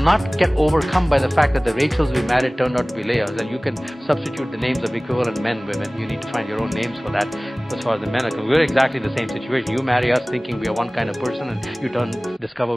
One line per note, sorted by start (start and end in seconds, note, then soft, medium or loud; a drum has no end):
0.00 0.40 F#2 loud
0.00 2.36 F#3 medium
0.00 2.36 A3 medium
0.00 2.36 C#4 medium
0.00 2.36 G#5 medium
0.08 0.18 F#4 medium
0.08 clap medium
0.19 0.41 C#4 medium
0.19 0.41 E4 medium
0.19 0.41 F#4 medium
0.19 0.41 A4 medium
0.19 0.41 E5 loud
0.19 mid tom medium
0.19 muted conga soft
0.19 maracas medium
0.32 0.39 G#4 loud
0.32 closed hi-hat medium
0.32 maracas soft
0.44 0.54 F#2 loud
0.44 0.56 C#4 medium
0.44 0.56 E4 medium
0.44 0.56 F#4 medium
0.44 0.56 F#4 loud
0.44 0.56 A4 medium
0.44 0.56 C#5 loud
0.44 kick loud
0.44 closed hi-hat soft
0.44 djembe tone medium
0.44 maracas soft
0.57 djembe tone medium
0.57 maracas soft
0.68 0.79 C#2 medium
0.68 0.81 E4 loud
0.68 muted conga medium
0.68 low conga medium
0.68 djembe bass loud
0.68 maracas loud
0.81 1.15 C#4 medium
0.81 1.15 E4 medium
0.81 1.15 F#4 medium
0.81 1.15 A4 medium
0.81 1.15 C#5 medium
0.81 clap medium
0.81 closed hi-hat medium
0.81 djembe tone loud
0.81 high conga medium
0.81 maracas soft
0.93 1.05 F#5 medium
0.93 kick loud
0.93 clap loud
0.93 closed hi-hat soft
0.93 maracas medium
1.06 1.15 E2 medium
1.06 muted conga soft
1.06 maracas soft
1.17 1.51 F#2 loud
1.17 1.30 C#4 medium
1.17 1.29 E4 medium
1.17 1.29 F#4 medium
1.17 1.25 G#4 medium
1.17 1.30 A4 medium
1.17 1.30 C#5 loud
1.17 mid tom medium
1.17 djembe slap medium
1.17 djembe tone medium
1.17 high conga medium
1.17 low conga medium
1.17 maracas medium
1.31 1.37 G#4 loud
1.31 closed hi-hat medium
1.31 maracas soft
1.42 1.61 C#4 loud
1.42 1.49 C#4 loud
1.42 1.61 E4 medium
1.42 1.61 F#4 medium
1.42 1.61 A4 medium
1.42 1.61 C#5 loud
1.42 kick loud
1.42 closed hi-hat soft
1.42 muted conga medium
1.42 maracas soft
1.56 1.62 F#5 medium
1.56 djembe slap loud
1.56 maracas soft
1.67 1.79 C#4 medium
1.67 1.79 E4 medium
1.67 1.79 F#4 medium
1.67 1.79 A4 medium
1.67 1.79 C#5 loud
1.67 clap soft
1.67 djembe slap medium
1.67 maracas medium
1.80 1.86 F#4 medium
1.80 closed hi-hat medium
1.80 mid tom medium
1.80 muted conga soft
1.80 maracas soft
1.91 2.04 B4 loud
1.91 kick loud
1.91 clap loud
1.91 closed hi-hat soft
1.91 maracas soft
2.04 2.14 C#4 medium
2.04 2.14 E4 medium
2.04 2.14 F#4 medium
2.04 2.14 A4 medium
2.04 2.14 C#5 loud
2.04 2.11 C#5 loud
2.04 mid tom medium
2.04 maracas soft
2.15 2.31 C#2 medium
2.15 2.28 C#4 medium
2.15 2.28 E4 medium
2.15 2.28 F#4 medium
2.15 2.28 A4 medium
2.15 2.28 C#5 loud
2.15 clap medium
2.15 djembe slap medium
2.15 muted conga medium
2.15 high conga medium
2.15 low conga loud
2.15 maracas medium
2.29 2.38 F#1 loud
2.29 2.40 F#4 loud
2.29 closed hi-hat medium
2.29 maracas soft
2.40 10.24 C#3 medium
2.40 10.23 G#3 medium
2.40 2.52 C#4 medium
2.40 2.53 C#4 medium
2.40 12.37 C#4 medium
2.40 2.52 E4 medium
2.40 10.24 E4 medium
2.40 2.52 G#4 medium
2.40 2.53 B4 medium
2.40 2.52 C#5 medium
2.40 closed hi-hat soft
2.65 2.78 B3 medium
2.65 muted conga soft
2.65 low conga medium
2.78 3.11 C#4 medium
2.78 3.11 E4 medium
2.78 3.11 G#4 medium
2.78 3.11 B4 medium
2.78 3.11 C#5 medium
2.78 closed hi-hat medium
2.78 high conga loud
2.89 3.02 C#5 medium
2.89 closed hi-hat soft
3.03 muted conga soft
3.14 3.26 C#4 medium
3.14 3.26 E4 medium
3.14 3.21 E4 medium
3.14 3.26 G#4 medium
3.14 3.26 B4 medium
3.14 3.26 C#5 loud
3.14 mid tom medium
3.14 high conga medium
3.14 low conga medium
3.27 3.34 E4 medium
3.27 closed hi-hat medium
3.38 3.46 G#3 medium
3.38 3.57 C#4 loud
3.38 3.57 E4 medium
3.38 3.57 G#4 medium
3.38 3.57 B4 medium
3.38 3.57 C#5 loud
3.38 closed hi-hat soft
3.38 muted conga soft
3.52 3.58 C#5 medium
3.63 mid tom medium
3.63 high conga medium
3.76 3.83 B3 medium
3.76 3.87 C#4 medium
3.76 3.87 E4 medium
3.76 3.87 G#4 medium
3.76 3.87 B4 medium
3.76 3.87 C#5 medium
3.76 closed hi-hat medium
3.76 muted conga soft
3.76 high conga medium
3.88 closed hi-hat soft
4.01 4.12 C#4 medium
4.12 4.34 C#4 medium
4.12 4.34 E4 medium
4.12 4.34 G#4 medium
4.12 4.34 B4 medium
4.12 4.34 E5 loud
4.12 mid tom medium
4.12 muted conga soft
4.26 4.32 E4 medium
4.26 closed hi-hat medium
4.37 4.49 C#4 medium
4.37 4.49 C#4 loud
4.37 4.49 E4 medium
4.37 4.49 G#4 medium
4.37 4.49 B4 medium
4.37 4.49 C#5 medium
4.37 closed hi-hat soft
4.62 4.75 B3 medium
4.62 muted conga soft
4.62 low conga medium
4.75 5.08 C#4 medium
4.75 5.08 E4 medium
4.75 5.08 G#4 medium
4.75 5.08 B4 medium
4.75 5.08 C#5 medium
4.75 closed hi-hat medium
4.75 high conga loud
4.86 4.99 C#5 medium
4.86 closed hi-hat soft
5.00 muted conga soft
5.11 5.23 C#4 medium
5.11 5.23 E4 medium
5.11 5.18 E4 medium
5.11 5.23 G#4 medium
5.11 5.23 B4 medium
5.11 5.23 C#5 loud
5.11 mid tom medium
5.11 high conga medium
5.11 low conga medium
5.24 5.31 E4 medium
5.24 closed hi-hat medium
5.35 5.43 G#3 medium
5.35 5.54 C#4 medium
5.35 5.54 E4 medium
5.35 5.54 G#4 medium
5.35 5.54 B4 medium
5.35 5.54 C#5 loud
5.35 closed hi-hat soft
5.35 muted conga soft
5.49 5.55 C#5 medium
5.73 5.80 B3 medium
5.73 5.84 C#4 medium
5.73 5.84 E4 medium
5.73 5.84 G#4 medium
5.73 5.84 B4 medium
5.73 5.84 C#5 medium
5.73 closed hi-hat medium
5.73 mid tom medium
5.73 muted conga soft
5.73 high conga medium
5.85 closed hi-hat soft
5.98 6.08 C#4 medium
5.98 mid tom medium
6.09 6.31 C#4 medium
6.09 6.31 E4 medium
6.09 6.31 G#4 medium
6.09 6.31 B4 medium
6.09 6.31 E5 medium
6.09 muted conga soft
6.09 low conga medium
6.23 6.29 E4 medium
6.23 closed hi-hat soft
6.34 6.46 C#4 medium
6.34 6.46 C#4 loud
6.34 6.46 E4 medium
6.34 6.46 G#4 medium
6.34 6.46 B4 medium
6.34 6.46 C#5 medium
6.34 closed hi-hat soft
6.59 6.71 B3 medium
6.59 muted conga soft
6.59 low conga medium
6.72 7.05 C#4 medium
6.72 7.05 E4 medium
6.72 7.05 G#4 medium
6.72 7.05 B4 medium
6.72 7.05 C#5 medium
6.72 closed hi-hat medium
6.72 high conga loud
6.83 6.95 C#5 medium
6.83 closed hi-hat soft
6.96 muted conga soft
7.07 7.20 C#4 medium
7.07 7.20 E4 medium
7.07 7.15 E4 medium
7.07 7.20 G#4 medium
7.07 7.20 B4 medium
7.07 7.20 C#5 loud
7.07 mid tom medium
7.07 high conga medium
7.07 low conga medium
7.21 7.27 E4 loud
7.21 closed hi-hat soft
7.32 7.40 G#3 medium
7.32 7.51 C#4 loud
7.32 7.51 E4 medium
7.32 7.51 G#4 medium
7.32 7.51 B4 medium
7.32 7.51 C#5 loud
7.32 closed hi-hat soft
7.32 muted conga soft
7.46 7.52 C#5 medium
7.57 mid tom medium
7.57 high conga medium
7.69 7.76 B3 medium
7.69 7.80 C#4 medium
7.69 7.81 E4 medium
7.69 7.81 G#4 medium
7.69 7.81 B4 medium
7.69 7.81 C#5 medium
7.69 closed hi-hat medium
7.69 muted conga soft
7.82 closed hi-hat soft
7.95 8.05 C#4 medium
8.05 8.28 C#4 medium
8.05 8.28 E4 medium
8.05 8.28 G#4 medium
8.05 8.28 B4 medium
8.05 8.28 E5 loud
8.05 mid tom medium
8.05 muted conga soft
8.05 high conga medium
8.20 8.26 E4 loud
8.20 closed hi-hat soft
8.30 8.43 C#4 medium
8.30 8.43 C#4 loud
8.30 8.43 E4 medium
8.30 8.43 G#4 medium
8.30 8.43 B4 medium
8.30 8.43 C#5 loud
8.30 closed hi-hat soft
8.55 8.68 B3 medium
8.55 muted conga soft
8.55 low conga medium
8.68 9.02 C#4 medium
8.68 9.02 E4 medium
8.68 9.02 G#4 medium
8.68 9.01 B4 medium
8.68 9.02 C#5 medium
8.68 closed hi-hat soft
8.68 high conga loud
8.80 8.92 C#5 medium
8.80 closed hi-hat soft
8.92 muted conga soft
9.04 9.16 C#4 medium
9.04 9.16 E4 medium
9.04 9.12 E4 medium
9.04 9.16 G#4 medium
9.04 9.16 B4 medium
9.04 9.16 C#5 loud
9.04 mid tom medium
9.04 high conga medium
9.04 low conga medium
9.18 9.24 E4 medium
9.18 closed hi-hat soft
9.29 9.36 G#3 medium
9.29 9.47 C#4 medium
9.29 9.48 E4 medium
9.29 9.47 G#4 medium
9.29 9.47 B4 medium
9.29 9.47 C#5 loud
9.29 closed hi-hat soft
9.29 muted conga soft
9.42 9.48 C#5 medium
9.67 9.77 C#4 medium
9.67 9.77 E4 medium
9.67 9.73 G#4 medium
9.67 9.77 G#4 medium
9.67 9.77 B4 medium
9.67 9.77 C#5 medium
9.67 closed hi-hat medium
9.67 mid tom medium
9.67 muted conga soft
9.67 high conga medium
9.78 closed hi-hat soft
9.91 9.97 B3 medium
9.91 mid tom medium
10.03 10.25 C#4 medium
10.03 10.25 E4 medium
10.03 10.25 G#4 medium
10.03 10.25 B4 medium
10.03 10.25 E5 loud
10.03 muted conga soft
10.03 low conga loud
10.16 10.26 C#5 medium
10.16 closed hi-hat soft
10.27 12.37 F#3 medium
10.27 12.37 A3 medium
10.27 10.39 C#4 medium
10.27 10.39 E4 medium
10.27 10.39 F#4 medium
10.27 10.39 F#4 loud
10.27 10.39 A4 medium
10.27 10.39 C#5 medium
10.27 12.37 G#5 medium
10.27 closed hi-hat soft
10.52 10.65 E4 loud
10.52 muted conga soft
10.52 low conga medium
10.65 10.98 C#4 medium
10.65 10.98 E4 medium
10.65 10.98 F#4 medium
10.65 10.98 A4 medium
10.65 10.98 C#5 medium
10.65 closed hi-hat soft
10.65 high conga loud
10.76 10.89 F#5 medium
10.76 closed hi-hat soft
10.89 muted conga soft
11.00 11.13 C#4 medium
11.00 11.13 E4 medium
11.00 11.13 F#4 medium
11.00 11.13 A4 medium
11.00 11.08 B4 medium
11.00 11.13 C#5 loud
11.00 mid tom medium
11.00 high conga medium
11.00 low conga medium
11.14 11.21 G#4 loud
11.14 closed hi-hat soft
11.25 11.44 C#4 loud
11.25 11.33 C#4 medium
11.25 11.44 E4 medium
11.25 11.44 F#4 medium
11.25 11.44 A4 medium
11.25 11.44 C#5 loud
11.25 closed hi-hat soft
11.25 muted conga soft
11.39 11.45 F#5 medium
11.50 mid tom medium
11.50 high conga medium
11.63 11.74 C#4 medium
11.63 11.74 E4 medium
11.63 11.70 E4 medium
11.63 11.74 F#4 medium
11.63 11.74 A4 medium
11.63 11.74 C#5 medium
11.63 closed hi-hat medium
11.63 muted conga soft
11.63 high conga medium
11.75 closed hi-hat soft
11.88 11.99 F#4 medium
11.99 12.21 C#4 medium
11.99 12.21 E4 medium
11.99 12.21 F#4 medium
11.99 12.21 A4 medium
11.99 12.21 E5 loud
11.99 mid tom medium
11.99 muted conga soft
12.13 12.19 G#4 medium
12.13 closed hi-hat soft
12.23 12.36 C#4 medium
12.23 12.36 E4 medium
12.23 12.36 F#4 medium
12.23 12.36 A4 medium
12.23 12.36 C#5 medium
12.23 closed hi-hat soft